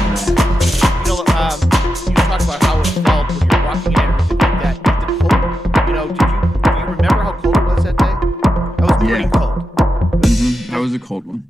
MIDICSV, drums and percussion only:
0, 0, Header, 1, 2, 480
1, 0, Start_track
1, 0, Tempo, 447761
1, 1371, Time_signature, 4, 2, 24, 8
1, 11881, End_track
2, 0, Start_track
2, 0, Title_t, "Drums"
2, 56, Note_on_c, 9, 42, 42
2, 163, Note_off_c, 9, 42, 0
2, 170, Note_on_c, 9, 46, 99
2, 177, Note_on_c, 9, 82, 67
2, 178, Note_on_c, 9, 38, 45
2, 278, Note_off_c, 9, 46, 0
2, 285, Note_off_c, 9, 38, 0
2, 285, Note_off_c, 9, 82, 0
2, 296, Note_on_c, 9, 42, 67
2, 308, Note_off_c, 9, 42, 0
2, 308, Note_on_c, 9, 42, 44
2, 410, Note_off_c, 9, 42, 0
2, 410, Note_on_c, 9, 36, 120
2, 410, Note_on_c, 9, 39, 115
2, 410, Note_on_c, 9, 42, 69
2, 410, Note_on_c, 9, 82, 96
2, 517, Note_off_c, 9, 82, 0
2, 518, Note_off_c, 9, 36, 0
2, 518, Note_off_c, 9, 39, 0
2, 518, Note_off_c, 9, 42, 0
2, 540, Note_on_c, 9, 42, 43
2, 647, Note_off_c, 9, 42, 0
2, 649, Note_on_c, 9, 82, 66
2, 650, Note_on_c, 9, 46, 107
2, 652, Note_on_c, 9, 38, 89
2, 707, Note_off_c, 9, 82, 0
2, 707, Note_on_c, 9, 82, 62
2, 711, Note_off_c, 9, 38, 0
2, 711, Note_on_c, 9, 38, 81
2, 758, Note_off_c, 9, 46, 0
2, 774, Note_off_c, 9, 82, 0
2, 774, Note_on_c, 9, 82, 71
2, 775, Note_on_c, 9, 42, 68
2, 780, Note_off_c, 9, 38, 0
2, 780, Note_on_c, 9, 38, 94
2, 834, Note_off_c, 9, 82, 0
2, 834, Note_on_c, 9, 82, 73
2, 835, Note_off_c, 9, 38, 0
2, 835, Note_on_c, 9, 38, 82
2, 882, Note_off_c, 9, 42, 0
2, 884, Note_off_c, 9, 38, 0
2, 884, Note_on_c, 9, 38, 119
2, 890, Note_on_c, 9, 36, 126
2, 890, Note_on_c, 9, 39, 118
2, 890, Note_on_c, 9, 42, 68
2, 941, Note_off_c, 9, 82, 0
2, 991, Note_off_c, 9, 38, 0
2, 997, Note_off_c, 9, 36, 0
2, 998, Note_off_c, 9, 39, 0
2, 998, Note_off_c, 9, 42, 0
2, 1127, Note_on_c, 9, 82, 70
2, 1131, Note_on_c, 9, 46, 96
2, 1234, Note_off_c, 9, 82, 0
2, 1238, Note_off_c, 9, 46, 0
2, 1256, Note_on_c, 9, 42, 68
2, 1364, Note_off_c, 9, 42, 0
2, 1364, Note_on_c, 9, 82, 84
2, 1371, Note_on_c, 9, 36, 127
2, 1371, Note_on_c, 9, 39, 113
2, 1371, Note_on_c, 9, 42, 65
2, 1471, Note_off_c, 9, 82, 0
2, 1478, Note_off_c, 9, 36, 0
2, 1479, Note_off_c, 9, 39, 0
2, 1479, Note_off_c, 9, 42, 0
2, 1610, Note_on_c, 9, 82, 65
2, 1612, Note_on_c, 9, 46, 107
2, 1717, Note_off_c, 9, 82, 0
2, 1719, Note_off_c, 9, 46, 0
2, 1736, Note_on_c, 9, 42, 65
2, 1843, Note_off_c, 9, 42, 0
2, 1849, Note_on_c, 9, 82, 91
2, 1851, Note_on_c, 9, 36, 124
2, 1851, Note_on_c, 9, 39, 112
2, 1851, Note_on_c, 9, 42, 69
2, 1856, Note_on_c, 9, 38, 123
2, 1956, Note_off_c, 9, 82, 0
2, 1958, Note_off_c, 9, 36, 0
2, 1958, Note_off_c, 9, 39, 0
2, 1958, Note_off_c, 9, 42, 0
2, 1963, Note_off_c, 9, 38, 0
2, 2092, Note_on_c, 9, 46, 97
2, 2097, Note_on_c, 9, 82, 63
2, 2199, Note_off_c, 9, 46, 0
2, 2204, Note_off_c, 9, 82, 0
2, 2217, Note_on_c, 9, 42, 66
2, 2324, Note_off_c, 9, 42, 0
2, 2331, Note_on_c, 9, 36, 122
2, 2332, Note_on_c, 9, 39, 115
2, 2332, Note_on_c, 9, 42, 66
2, 2335, Note_on_c, 9, 82, 80
2, 2438, Note_off_c, 9, 36, 0
2, 2439, Note_off_c, 9, 39, 0
2, 2439, Note_off_c, 9, 42, 0
2, 2442, Note_off_c, 9, 82, 0
2, 2451, Note_on_c, 9, 42, 44
2, 2558, Note_off_c, 9, 42, 0
2, 2571, Note_on_c, 9, 82, 63
2, 2572, Note_on_c, 9, 46, 106
2, 2678, Note_off_c, 9, 82, 0
2, 2679, Note_off_c, 9, 46, 0
2, 2691, Note_on_c, 9, 38, 62
2, 2696, Note_on_c, 9, 42, 64
2, 2799, Note_off_c, 9, 38, 0
2, 2803, Note_off_c, 9, 42, 0
2, 2806, Note_on_c, 9, 82, 89
2, 2811, Note_on_c, 9, 36, 126
2, 2812, Note_on_c, 9, 39, 112
2, 2812, Note_on_c, 9, 42, 66
2, 2819, Note_on_c, 9, 38, 122
2, 2913, Note_off_c, 9, 82, 0
2, 2918, Note_off_c, 9, 36, 0
2, 2919, Note_off_c, 9, 39, 0
2, 2919, Note_off_c, 9, 42, 0
2, 2926, Note_off_c, 9, 38, 0
2, 3045, Note_on_c, 9, 38, 105
2, 3050, Note_on_c, 9, 82, 73
2, 3051, Note_on_c, 9, 46, 93
2, 3153, Note_off_c, 9, 38, 0
2, 3158, Note_off_c, 9, 46, 0
2, 3158, Note_off_c, 9, 82, 0
2, 3177, Note_on_c, 9, 42, 65
2, 3284, Note_off_c, 9, 42, 0
2, 3291, Note_on_c, 9, 36, 126
2, 3291, Note_on_c, 9, 39, 114
2, 3291, Note_on_c, 9, 42, 64
2, 3398, Note_off_c, 9, 39, 0
2, 3398, Note_off_c, 9, 42, 0
2, 3399, Note_off_c, 9, 36, 0
2, 3530, Note_on_c, 9, 46, 106
2, 3637, Note_off_c, 9, 46, 0
2, 3657, Note_on_c, 9, 42, 62
2, 3764, Note_off_c, 9, 42, 0
2, 3771, Note_on_c, 9, 39, 115
2, 3771, Note_on_c, 9, 42, 64
2, 3772, Note_on_c, 9, 36, 118
2, 3878, Note_off_c, 9, 39, 0
2, 3878, Note_off_c, 9, 42, 0
2, 3879, Note_off_c, 9, 36, 0
2, 4011, Note_on_c, 9, 46, 94
2, 4118, Note_off_c, 9, 46, 0
2, 4136, Note_on_c, 9, 42, 61
2, 4243, Note_off_c, 9, 42, 0
2, 4251, Note_on_c, 9, 36, 118
2, 4251, Note_on_c, 9, 39, 120
2, 4251, Note_on_c, 9, 42, 66
2, 4358, Note_off_c, 9, 39, 0
2, 4358, Note_off_c, 9, 42, 0
2, 4359, Note_off_c, 9, 36, 0
2, 4491, Note_on_c, 9, 46, 106
2, 4598, Note_off_c, 9, 46, 0
2, 4618, Note_on_c, 9, 42, 62
2, 4725, Note_off_c, 9, 42, 0
2, 4731, Note_on_c, 9, 36, 114
2, 4732, Note_on_c, 9, 39, 121
2, 4732, Note_on_c, 9, 42, 64
2, 4838, Note_off_c, 9, 36, 0
2, 4839, Note_off_c, 9, 39, 0
2, 4839, Note_off_c, 9, 42, 0
2, 4972, Note_on_c, 9, 46, 95
2, 5079, Note_off_c, 9, 46, 0
2, 5098, Note_on_c, 9, 42, 62
2, 5205, Note_off_c, 9, 42, 0
2, 5212, Note_on_c, 9, 36, 115
2, 5212, Note_on_c, 9, 39, 121
2, 5212, Note_on_c, 9, 42, 64
2, 5319, Note_off_c, 9, 36, 0
2, 5320, Note_off_c, 9, 39, 0
2, 5320, Note_off_c, 9, 42, 0
2, 5453, Note_on_c, 9, 46, 99
2, 5560, Note_off_c, 9, 46, 0
2, 5577, Note_on_c, 9, 42, 63
2, 5684, Note_off_c, 9, 42, 0
2, 5691, Note_on_c, 9, 36, 115
2, 5693, Note_on_c, 9, 39, 123
2, 5799, Note_off_c, 9, 36, 0
2, 5800, Note_off_c, 9, 39, 0
2, 5931, Note_on_c, 9, 46, 91
2, 6039, Note_off_c, 9, 46, 0
2, 6056, Note_on_c, 9, 42, 62
2, 6164, Note_off_c, 9, 42, 0
2, 6171, Note_on_c, 9, 36, 111
2, 6171, Note_on_c, 9, 39, 123
2, 6278, Note_off_c, 9, 36, 0
2, 6278, Note_off_c, 9, 39, 0
2, 6411, Note_on_c, 9, 46, 100
2, 6518, Note_off_c, 9, 46, 0
2, 6536, Note_on_c, 9, 42, 64
2, 6643, Note_off_c, 9, 42, 0
2, 6651, Note_on_c, 9, 36, 114
2, 6652, Note_on_c, 9, 39, 120
2, 6758, Note_off_c, 9, 36, 0
2, 6759, Note_off_c, 9, 39, 0
2, 6892, Note_on_c, 9, 46, 93
2, 6999, Note_off_c, 9, 46, 0
2, 7018, Note_on_c, 9, 42, 63
2, 7125, Note_off_c, 9, 42, 0
2, 7131, Note_on_c, 9, 36, 115
2, 7132, Note_on_c, 9, 39, 124
2, 7238, Note_off_c, 9, 36, 0
2, 7239, Note_off_c, 9, 39, 0
2, 7371, Note_on_c, 9, 46, 100
2, 7478, Note_off_c, 9, 46, 0
2, 7496, Note_on_c, 9, 42, 66
2, 7603, Note_off_c, 9, 42, 0
2, 7611, Note_on_c, 9, 36, 116
2, 7611, Note_on_c, 9, 39, 127
2, 7718, Note_off_c, 9, 36, 0
2, 7719, Note_off_c, 9, 39, 0
2, 7851, Note_on_c, 9, 46, 92
2, 7958, Note_off_c, 9, 46, 0
2, 7976, Note_on_c, 9, 42, 66
2, 8084, Note_off_c, 9, 42, 0
2, 8091, Note_on_c, 9, 36, 114
2, 8091, Note_on_c, 9, 39, 123
2, 8198, Note_off_c, 9, 36, 0
2, 8199, Note_off_c, 9, 39, 0
2, 8332, Note_on_c, 9, 46, 99
2, 8439, Note_off_c, 9, 46, 0
2, 8457, Note_on_c, 9, 42, 66
2, 8564, Note_off_c, 9, 42, 0
2, 8571, Note_on_c, 9, 36, 113
2, 8571, Note_on_c, 9, 39, 125
2, 8678, Note_off_c, 9, 36, 0
2, 8679, Note_off_c, 9, 39, 0
2, 8811, Note_on_c, 9, 46, 89
2, 8918, Note_off_c, 9, 46, 0
2, 8936, Note_on_c, 9, 42, 65
2, 9044, Note_off_c, 9, 42, 0
2, 9051, Note_on_c, 9, 36, 117
2, 9052, Note_on_c, 9, 39, 123
2, 9159, Note_off_c, 9, 36, 0
2, 9159, Note_off_c, 9, 39, 0
2, 9291, Note_on_c, 9, 46, 104
2, 9399, Note_off_c, 9, 46, 0
2, 9417, Note_on_c, 9, 42, 69
2, 9524, Note_off_c, 9, 42, 0
2, 9531, Note_on_c, 9, 36, 118
2, 9532, Note_on_c, 9, 39, 127
2, 9639, Note_off_c, 9, 36, 0
2, 9639, Note_off_c, 9, 39, 0
2, 9771, Note_on_c, 9, 46, 90
2, 9879, Note_off_c, 9, 46, 0
2, 9897, Note_on_c, 9, 42, 67
2, 10004, Note_off_c, 9, 42, 0
2, 10012, Note_on_c, 9, 36, 115
2, 10012, Note_on_c, 9, 39, 127
2, 10119, Note_off_c, 9, 36, 0
2, 10119, Note_off_c, 9, 39, 0
2, 10251, Note_on_c, 9, 46, 101
2, 10359, Note_off_c, 9, 46, 0
2, 10377, Note_on_c, 9, 42, 69
2, 10485, Note_off_c, 9, 42, 0
2, 10492, Note_on_c, 9, 36, 114
2, 10493, Note_on_c, 9, 39, 127
2, 10599, Note_off_c, 9, 36, 0
2, 10600, Note_off_c, 9, 39, 0
2, 10732, Note_on_c, 9, 46, 90
2, 10839, Note_off_c, 9, 46, 0
2, 10857, Note_on_c, 9, 42, 67
2, 10964, Note_off_c, 9, 42, 0
2, 10971, Note_on_c, 9, 49, 88
2, 10972, Note_on_c, 9, 36, 120
2, 11079, Note_off_c, 9, 36, 0
2, 11079, Note_off_c, 9, 49, 0
2, 11881, End_track
0, 0, End_of_file